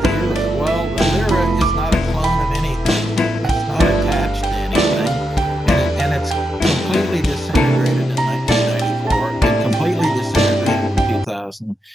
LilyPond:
<<
  \new Staff \with { instrumentName = "Grand piano" } { \time 12/8 \key g \mixolydian \tempo 4. = 64 b'8 d''8 e''8 g''8 b''8 d'''4 <g'' b''>4 r4 <fis'' g''>8 | d''8 f''8 g''8 d''8 f''8 g''8 d''8 f''8 g''2 | r4 bes''8 d''8 g''8 <a'' bes''>8 d''8 g''8 <a'' bes''>8 d''8 g''8 g''8 | }
  \new Staff \with { instrumentName = "Grand piano" } { \time 12/8 \key g \mixolydian <f a b e'>2 <f a b e'>8 r2. r8 | <f a b e'>8 r4 <f a b e'>8 r1 | <e a bes d'>8 r1 r4. | }
  \new Staff \with { instrumentName = "Tonewheel organ" } { \time 12/8 \key g \mixolydian <b e' a'>1. | <d' g' a' b'>1. | <c' d' e' g'>1. | }
  \new Staff \with { instrumentName = "Clean electric guitar" } { \time 12/8 \key g \mixolydian <g, f b e'>8 r4 <f b e'>8 r4 <g, f b e'>8 r4 <f b e'>8 <g, f b e'>8 r8 | <g, f b e'>8 r4 <f b e'>8 r4 <g, f b e'>8 r4 <f b e'>8 <g, f b e'>8 r8 | <c bes e' a'>8 r4 <bes e' a'>8 r4 <c bes e' a'>8 r4 <bes e' a'>8 <c bes e' a'>8 r8 | }
  \new Staff \with { instrumentName = "Upright bass" } { \clef bass \time 12/8 \key g \mixolydian g,,4. f,,4. e,,4. a,,4. | g,,4. d,4. e,4. f,4. | c4. bes,4. a,4. g,4. | }
  \new DrumStaff \with { instrumentName = "Drums" } \drummode { \time 12/8 <bd cymr>8 cymr8 cymr8 <cymr sn>8 cymr8 <bd cymr>8 <bd cymr>8 cymr8 cymr8 <cymr sn>8 cymr8 <bd cymr>8 | <bd cymr>8 cymr8 cymr8 <cymr sn>8 cymr8 <bd cymr>8 <bd cymr>8 cymr8 cymr8 <cymr sn>8 cymr8 <bd cymr sn>8 | <bd cymr>8 cymr8 cymr8 <cymr sn>8 cymr8 <bd cymr>8 <bd cymr>8 cymr8 cymr8 <cymr sn>8 cymr8 <bd cymr>8 | }
>>